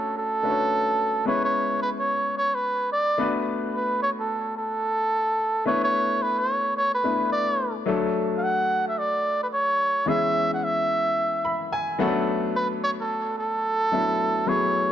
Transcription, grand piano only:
Already playing: A3 C#4 D4 F#4 C#5
0.43 A3 C#4 D4 F#4 B4
0.51 C#5
1.25 G#3 B3 C#4 E4 B4
3.18 A3 B3 D4 F#4 B4
5.66 A3 B3 D4 E4 B4
7.04 A3 B3 D4 E4 B4
7.86 F#3 A3 D4 A4
10.06 E3 G#3 B3 C#4 G#4
11.45 B5
11.72 G#5
11.99 F#3 A3 B3 C#4 A4 F#5
12.07 D4
13.92 F#3 A3 B3 D4 E4
14.46 F#3 A3 B3 E4 G#4

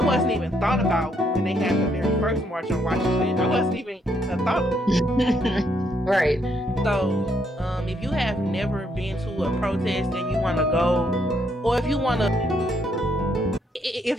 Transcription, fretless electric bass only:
0.01 E2
0.34 E2
0.51 B1
1.36 G2
1.70 G2
1.87 D2
2.71 B1
3.05 B1
3.22 F#2
4.06 B1
4.31 F#2
4.57 B1
4.91 A1
5.32 B1
5.41 B1
5.66 F#2
5.92 B1
6.25 A1
6.68 B1
6.76 C2
7.02 G2
7.27 C2
7.60 A1
8.02 C2
8.11 C2
8.37 G2
8.62 C2
8.95 A1
9.38 F#2
9.47 B1
9.72 F#2
9.97 B1
10.31 A1
10.73 B1
10.81 B1
11.07 F#2
11.32 B1
11.67 A1
12.09 B1
12.18 A1
12.43 E2
12.69 A1
13.03 F#1
13.45 F#2
13.54 B1

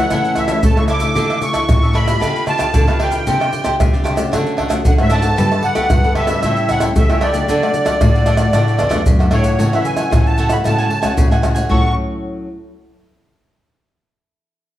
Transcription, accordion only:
Already playing: F#5
0.38 E5
0.65 A5
0.79 C#6
0.89 D6
1.43 C#6
1.95 B5
2.49 A5
3.02 G5
4.87 F#5
5.01 E5
5.12 A5
5.64 F#5
6.17 E5
6.70 F#5
6.97 E5
7.22 D5
9.32 C#5
9.74 E5
9.85 G#5
10.27 A5
10.52 B5
10.67 A5
11.71 C#6

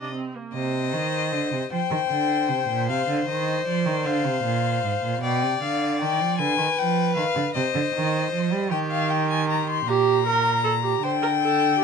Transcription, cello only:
Already playing: C3
0.54 C3
0.93 D#3
1.32 D3
1.52 C3
1.71 F3
1.91 D#3
2.10 D3
2.49 C3
2.69 A#2
2.89 C3
3.09 D3
3.28 D#3
3.66 F3
3.86 D#3
4.05 D3
4.25 C3
4.45 A#2
4.84 G#2
5.03 A#2
5.22 B2
5.43 C3
5.63 D3
6.01 D#3
6.20 F3
6.39 D3
6.58 D#3
6.78 F3
7.16 D#3
7.35 D3
7.56 C3
7.75 D3
7.94 D#3
8.33 F3
8.53 G3
8.72 D#3
9.87 A#2
11.02 D3

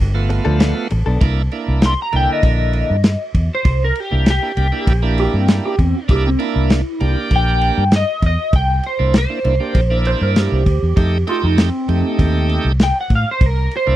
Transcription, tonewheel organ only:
0.14 A3 B3 F4
1.21 A#3 D4 E4
1.52 A#3 D4 E4
2.12 D3 A#3 E4
4.11 A#3 D4 E4
4.42 A#3 D4 E4
4.57 A#3 D4 G4
4.72 A#3 D4 E4
5.02 A#3 D4 E4
6.08 A#3 D4 E4
6.39 A#3 D4 E4
7.00 A#3 D4 G4
8.99 A#3 D4 E4
9.29 A#3 D4 E4
9.44 A#3 D4 E4
9.60 A#3 D4 G4
9.90 A#3 D4 E4
10.96 A3 D#4 G4
11.27 A3 D#4 G4
11.88 A3 D#4 G4
13.87 A#3 D4 E4

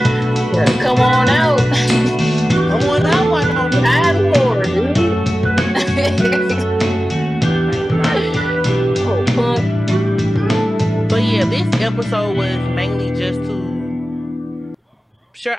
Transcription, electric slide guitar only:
0.06 A4
0.97 B4
2.52 G4
2.88 F#4
2.99 A4
3.44 B4
3.74 G4
4.98 A4
5.45 B4
5.59 C#5
6.21 B4
6.51 A4
7.44 G4
7.92 A4
8.37 B4
8.67 G4
9.90 G4
10.37 A4
11.12 E4

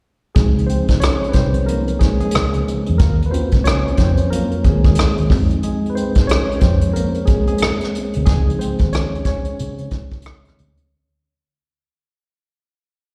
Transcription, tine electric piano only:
0.35 F3 G#3 C4 D#4 G#4
0.67 C4 C5
1.00 C#4 C#5
1.29 B4
1.34 C4 C5
1.66 F3 A#3 C4 D#4 A#4
1.99 G#3 G#4
2.21 G#3 G#4
2.98 A#3 A#4
3.26 B4
3.31 C4 C#4 F4 F#4 C5
3.64 C#4 C#5
3.98 C4 C5
4.30 F#3 A#3 C#4 F4 A#4
4.65 G#3 G#4
4.85 G#3 G#4
5.30 G#3 C4 D#4
5.63 G#3 G#4
5.90 B4
5.95 C4 C5
6.22 C5
6.27 C#4 C#5
6.60 C4 C5
6.93 A#3 A#4
7.25 G#3 G#4
7.48 G#3 G#4
8.25 F3 G#3 C4 D#4 G#4
8.59 C4 C5
8.93 C#4 C#5
9.26 C#4 C#5

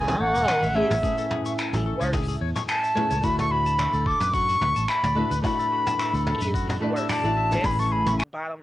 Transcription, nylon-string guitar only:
Already playing: A3 C#4 E4 B4 G#5
0.75 A3 C#4 E4 G#4 B4
1.01 A3 C#4 E4 G#5
1.05 B4
2.95 A3 C#4 E4 G#4 B4
3.21 A3 D4 E4 F#4
3.25 B4
5.15 A3 D4 E4 F#4 B4
5.42 A3 D4 E4 F#4
5.46 B4
6.80 A3 D4 E4 F#4 D5
7.23 A3 D4 E4 F#4 D5
7.62 A3 C#4 E4 G#5
7.66 B4

